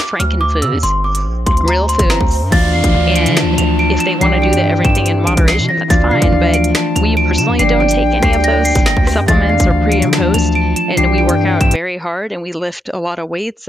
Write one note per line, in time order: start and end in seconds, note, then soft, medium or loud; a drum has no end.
0.00 0.17 D6 medium
0.00 swell medium
0.20 0.64 D2 loud
0.20 0.36 F6 medium
0.20 closed hi-hat medium
0.41 0.57 D6 loud
0.62 0.74 D3 loud
0.62 0.78 E6 medium
0.62 closed hi-hat medium
0.73 0.83 D2 loud
0.83 1.27 G1 loud
0.83 0.99 C6 loud
0.83 closed hi-hat medium
1.04 1.20 D6 medium
1.15 closed hi-hat medium
1.25 1.46 A#1 loud
1.46 1.97 D2 loud
1.46 1.62 C6 medium
1.46 kick loud
1.46 closed hi-hat medium
1.57 closed hi-hat soft
1.68 1.84 A#5 medium
1.68 closed hi-hat medium
1.89 2.05 C6 medium
1.89 closed hi-hat medium
1.99 2.20 G1 loud
1.99 kick loud
1.99 closed hi-hat medium
2.10 2.50 A#5 medium
2.10 finger snap medium
2.10 snare loud
2.21 2.43 D2 loud
2.21 kick loud
2.31 open hi-hat soft
2.42 2.52 G2 loud
2.50 2.75 D2 loud
2.50 4.18 E3 loud
2.50 4.20 F3 medium
2.50 2.77 A3 loud
2.50 2.77 D4 loud
2.50 4.20 D4 medium
2.50 4.20 F4 medium
2.50 2.78 F4 medium
2.50 2.78 D5 loud
2.50 3.33 F5 loud
2.50 2.68 A6 loud
2.50 kick loud
2.50 closed hi-hat medium
2.50 crash loud
2.50 downlifter medium
2.73 2.83 F2 loud
2.73 2.89 C7 medium
2.82 2.94 D2 loud
2.82 4.26 F3 medium
2.82 5.89 A3 medium
2.82 4.21 D4 medium
2.82 4.25 F4 medium
2.82 4.23 D5 medium
2.82 kick loud
2.82 closed hi-hat medium
2.94 3.28 D2 loud
3.16 3.55 D7 medium
3.16 closed hi-hat medium
3.26 3.43 D3 loud
3.26 closed hi-hat medium
3.37 4.17 A5 loud
3.37 finger snap loud
3.37 snare loud
3.37 closed hi-hat medium
3.42 3.57 D2 loud
3.58 3.98 D2 loud
3.58 3.74 F7 medium
3.58 closed hi-hat medium
3.79 3.95 D7 loud
4.00 4.16 E7 medium
4.00 closed hi-hat medium
4.19 4.54 C2 loud
4.19 5.89 D3 medium
4.19 4.82 E3 loud
4.19 4.84 C4 medium
4.19 5.89 C4 medium
4.19 4.85 D4 loud
4.19 5.89 E4 medium
4.19 4.86 G4 medium
4.19 5.92 D5 loud
4.19 5.44 G5 loud
4.19 4.37 C7 loud
4.19 closed hi-hat medium
4.42 4.58 D7 medium
4.53 4.83 G2 loud
4.53 closed hi-hat medium
4.83 5.28 G2 loud
4.83 5.87 E3 medium
4.83 7.84 C4 medium
4.83 5.90 D4 medium
4.83 7.21 G4 medium
4.83 5.97 E5 medium
4.83 5.24 E7 medium
4.83 kick loud
4.83 closed hi-hat medium
4.95 closed hi-hat medium
5.06 closed hi-hat medium
5.27 5.37 A#1 loud
5.27 5.43 D7 medium
5.27 closed hi-hat medium
5.37 5.60 C2 loud
5.37 kick loud
5.37 closed hi-hat medium
5.48 5.64 C7 medium
5.48 finger snap medium
5.48 snare loud
5.59 5.69 C3 loud
5.69 5.85 A#6 medium
5.88 6.13 D2 loud
5.88 7.64 E3 loud
5.88 7.58 F3 medium
5.88 6.15 A3 loud
5.88 6.15 D4 medium
5.88 7.58 D4 medium
5.88 7.58 F4 loud
5.88 6.16 F4 loud
5.88 6.16 D5 loud
5.88 6.71 F5 loud
5.88 6.06 A6 loud
5.88 kick loud
5.88 closed hi-hat medium
6.11 6.21 D3 loud
6.11 6.27 C7 medium
6.20 6.32 F2 loud
6.20 7.64 F3 medium
6.20 7.64 A3 medium
6.20 7.59 D4 medium
6.20 8.75 F4 medium
6.20 7.61 D5 medium
6.20 kick loud
6.20 closed hi-hat medium
6.32 6.73 D2 loud
6.54 6.94 D7 medium
6.54 closed hi-hat medium
6.64 closed hi-hat medium
6.75 7.55 A5 medium
6.75 finger snap loud
6.75 snare loud
6.75 closed hi-hat medium
6.96 7.40 D2 loud
6.96 7.12 F7 medium
6.96 closed hi-hat medium
7.17 7.33 D7 loud
7.38 7.50 D3 loud
7.38 7.54 E7 medium
7.38 closed hi-hat medium
7.49 7.59 D2 loud
7.58 8.03 G1 loud
7.58 9.27 D3 medium
7.58 8.20 G3 loud
7.58 8.21 A#3 medium
7.58 9.27 A#3 medium
7.58 8.22 D4 medium
7.58 9.27 G4 medium
7.58 8.23 A#4 medium
7.58 8.24 D5 loud
7.58 9.24 G5 loud
7.58 7.75 C7 loud
7.58 closed hi-hat medium
7.80 7.96 D7 medium
7.91 closed hi-hat medium
8.01 8.22 A#1 loud
8.21 8.73 D2 loud
8.21 9.33 G3 medium
8.21 9.33 A#3 medium
8.21 9.28 D4 medium
8.21 9.33 A#4 medium
8.21 9.30 D5 medium
8.21 8.38 C7 medium
8.21 kick loud
8.21 cross-stick loud
8.21 closed hi-hat medium
8.33 closed hi-hat soft
8.44 8.60 A#6 medium
8.44 closed hi-hat medium
8.65 8.81 C7 medium
8.65 closed hi-hat medium
8.75 8.96 G1 loud
8.75 kick loud
8.75 closed hi-hat medium
8.86 9.26 A#6 medium
8.86 finger snap medium
8.86 snare loud
8.97 9.19 D2 loud
8.97 kick loud
9.07 cross-stick loud
9.07 open hi-hat medium
9.18 9.28 G2 loud
9.26 9.51 D2 loud
9.26 10.94 E3 loud
9.26 10.96 F3 medium
9.26 9.53 A3 medium
9.26 9.53 D4 loud
9.26 10.96 D4 medium
9.26 10.96 F4 medium
9.26 9.54 F4 medium
9.26 9.54 D5 loud
9.26 10.09 F5 loud
9.26 9.44 A6 loud
9.26 kick loud
9.26 closed hi-hat medium
9.49 9.59 F2 loud
9.49 9.65 C7 medium
9.58 9.70 D2 loud
9.58 11.02 F3 medium
9.58 11.76 A3 medium
9.58 10.97 D4 medium
9.58 11.01 F4 medium
9.58 10.99 D5 medium
9.58 kick loud
9.58 closed hi-hat medium
9.71 10.04 D2 loud
9.92 10.31 D7 medium
9.92 closed hi-hat medium
10.02 10.20 D3 loud
10.02 closed hi-hat medium
10.13 10.93 A5 loud
10.13 finger snap loud
10.13 snare loud
10.13 closed hi-hat medium
10.18 10.33 D2 loud
10.34 10.74 D2 loud
10.34 10.50 F7 medium
10.34 closed hi-hat medium
10.55 10.71 D7 medium
10.76 10.92 E7 medium
10.76 closed hi-hat medium
10.95 11.30 C2 loud
10.95 11.76 D3 medium
10.95 11.58 E3 loud
10.95 11.60 C4 medium
10.95 11.76 C4 medium
10.95 11.61 D4 loud
10.95 11.76 E4 medium
10.95 11.62 G4 medium
10.95 11.76 D5 loud
10.95 11.76 G5 loud
10.95 11.13 C7 loud
10.95 closed hi-hat medium
11.18 11.34 D7 medium
11.29 11.59 G2 loud
11.29 closed hi-hat medium
11.59 11.76 G2 loud
11.59 11.76 E3 medium
11.59 11.76 C4 medium
11.59 11.76 D4 medium
11.59 11.76 G4 medium
11.59 11.76 E5 medium
11.59 11.76 E7 medium
11.59 kick loud
11.59 closed hi-hat medium
11.71 closed hi-hat medium